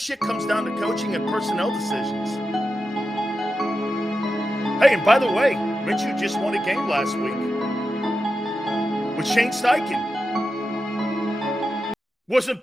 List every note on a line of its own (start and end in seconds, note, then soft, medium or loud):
0.21 10.32 C#2 medium
0.21 0.42 C#3 medium
0.21 10.32 C#3 medium
0.21 10.32 E3 medium
0.21 0.43 G#3 medium
0.21 0.43 E4 loud
0.21 6.94 G#4 medium
0.21 0.81 C#6 loud
0.52 0.74 C#3 medium
0.52 0.74 G#3 medium
0.52 0.74 B3 medium
0.84 1.13 C#3 medium
0.84 1.13 G#3 medium
0.84 1.13 E4 medium
0.84 1.02 B5 medium
1.27 1.69 C#3 medium
1.27 1.69 G#3 medium
1.27 1.70 D#4 medium
1.27 1.45 A5 medium
1.48 1.66 G#5 medium
1.69 1.87 A5 medium
1.90 2.11 C#3 medium
1.90 2.12 G#3 medium
1.90 2.12 E4 loud
1.90 2.50 G#5 loud
2.22 2.43 C#3 medium
2.22 2.43 G#3 medium
2.22 2.44 E4 medium
2.53 2.82 C#3 medium
2.53 2.82 G#3 medium
2.53 2.82 E4 medium
2.53 2.71 F#5 medium
2.95 3.38 C#3 medium
2.95 3.38 G#3 medium
2.95 3.39 E4 medium
2.95 3.13 G#5 medium
3.17 3.35 G#5 medium
3.39 3.56 F#5 medium
3.59 3.80 C#3 medium
3.59 3.81 G#3 medium
3.59 3.81 E4 loud
3.59 4.19 C#6 medium
3.90 4.12 C#3 medium
3.90 4.12 G#3 medium
3.90 4.13 E4 medium
4.23 4.51 C#3 medium
4.23 4.51 G#3 medium
4.23 4.52 D#4 medium
4.23 4.40 B5 medium
4.65 5.07 C#3 medium
4.65 5.08 G#3 medium
4.65 5.08 C#4 medium
4.65 4.83 A5 medium
4.86 5.04 G#5 medium
5.08 5.25 A5 medium
5.28 5.49 C#3 medium
5.28 5.50 G#3 medium
5.28 5.50 E4 loud
5.28 5.88 G#5 loud
5.60 5.81 C#3 medium
5.60 5.81 G#3 medium
5.60 5.82 E4 medium
5.92 6.20 C#3 medium
5.92 6.20 G#3 medium
5.92 6.21 C#4 medium
5.92 6.32 F#5 medium
6.34 6.76 C#3 medium
6.34 6.76 G#3 medium
6.34 6.77 E4 medium
6.34 6.52 G#5 medium
6.55 6.73 G#5 medium
6.77 6.94 C#6 medium
6.97 7.18 C#3 medium
6.97 7.19 G#3 medium
6.97 7.19 E4 loud
6.97 11.94 G#4 medium
6.97 7.57 C#6 loud
7.28 7.50 C#3 medium
7.28 7.50 G#3 medium
7.28 7.51 B3 medium
7.60 7.89 C#3 medium
7.60 7.89 G#3 medium
7.60 7.89 E4 medium
7.60 7.78 B5 medium
8.03 8.45 C#3 medium
8.03 8.46 G#3 medium
8.03 8.46 D#4 medium
8.03 8.21 A5 medium
8.24 8.42 G#5 medium
8.46 8.63 A5 medium
8.66 8.87 C#3 medium
8.66 8.88 G#3 medium
8.66 8.88 E4 loud
8.66 9.26 G#5 loud
8.98 9.19 C#3 medium
8.98 9.20 G#3 medium
8.98 9.20 E4 medium
9.29 9.58 C#3 medium
9.29 9.58 G#3 medium
9.29 9.58 E4 medium
9.29 9.47 F#5 medium
9.71 10.14 C#3 medium
9.71 10.14 G#3 medium
9.71 10.15 E4 medium
9.71 9.90 G#5 medium
9.93 10.11 G#5 medium
10.15 10.32 F#5 medium
10.35 11.94 C#2 medium
10.35 10.56 C#3 medium
10.35 11.94 C#3 medium
10.35 10.57 G#3 medium
10.35 11.94 E4 medium
10.35 10.57 E4 loud
10.35 10.95 C#6 medium
10.67 10.88 C#3 medium
10.67 10.88 G#3 medium
10.67 10.89 E4 medium
10.99 11.27 C#3 medium
10.99 11.27 G#3 medium
10.99 11.28 D#4 medium
10.99 11.16 B5 medium
11.41 11.83 C#3 medium
11.41 11.84 G#3 medium
11.41 11.84 C#4 medium
11.41 11.59 A5 medium
11.62 11.80 G#5 medium
11.84 11.94 A5 medium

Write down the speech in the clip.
shit comes down to coaching and personnel decisions. Hey, and by the way, Minshew just won a game last week with Shane Steichen. Wasn't